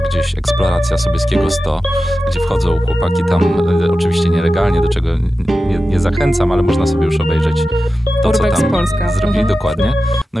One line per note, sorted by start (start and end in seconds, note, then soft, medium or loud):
0.00 0.42 F1 medium
0.00 0.26 C#5 medium
0.45 1.45 A#1 medium
0.45 0.98 D5 loud
0.99 1.49 D5 medium
1.34 1.49 G#3 medium
1.34 1.49 D4 medium
1.34 1.49 G4 medium
1.49 2.49 F1 medium
1.49 1.66 D5 medium
1.85 2.33 C#5 medium
2.36 2.84 A#4 medium
2.53 3.01 A#1 medium
2.88 3.41 A#4 medium
3.04 3.53 F2 medium
3.40 3.56 G#3 medium
3.40 3.56 D4 medium
3.40 3.56 G4 medium
3.40 4.92 G#4 medium
3.56 4.56 F2 medium
4.59 5.43 A#1 medium
5.46 5.55 A#1 soft
5.46 6.13 G#3 medium
5.46 6.14 D4 medium
5.46 6.14 G4 medium
5.63 6.63 F1 medium
6.17 6.70 F4 medium
6.67 7.67 D#2 medium
6.67 7.00 D#3 medium
6.67 7.00 C#4 medium
6.67 7.16 G4 medium
6.67 7.00 G4 medium
6.67 7.00 C5 medium
7.21 7.71 A#4 medium
7.71 8.54 A#1 medium
7.71 7.87 A#4 medium
8.06 8.71 C#5 loud
8.57 8.73 A#2 medium
8.57 8.73 D#3 medium
8.57 8.73 C#4 medium
8.57 8.73 G4 medium
8.57 8.74 C5 medium
8.74 9.57 G1 medium
8.74 9.25 D#5 medium
9.27 9.75 D#5 medium
9.61 9.69 G1 soft
9.77 10.22 A#1 medium
9.77 10.13 C#5 medium
10.14 10.22 C#5 loud